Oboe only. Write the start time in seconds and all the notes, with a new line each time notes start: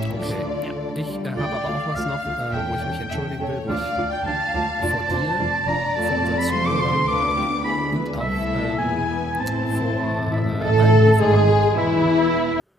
1.37 D5
1.95 F5
2.53 G5
3.68 F5
4.12 G5
4.26 A5
4.81 A5
5.68 A#5
5.95 A5
6.38 B5
6.52 C6
6.67 D6
6.80 C6
7.08 D6
7.64 B5
8.20 E5
8.78 G#5
9.40 A5
10.32 E5
10.62 A5
11.20 G#5
11.78 E5